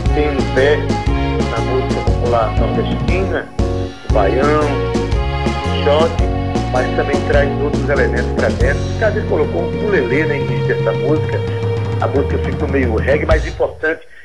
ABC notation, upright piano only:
X:1
M:4/4
L:1/8
Q:"Swing" 1/4=109
K:F#
V:1 name="Upright piano"
[CFG] z [CFG] z [CEG] z [CEG] z | [A,CFce] z [A,CFde] z [A,CEFc] z [A,CEFc] z | [CFG] z [CFB] [CFA] [CEG] z [CEA] z | [A,CFce] z [A,CEFc] [A,CEFc] [A,CFGe] z [A,CEFG] z |
[A,EFc]8- | [A,EFc]6 z2 |]
V:2 name="Upright piano" clef=bass
C,3 z C,3 z | z8 | C,3 z C,3 z | z8 |
F,,8- | F,,6 z2 |]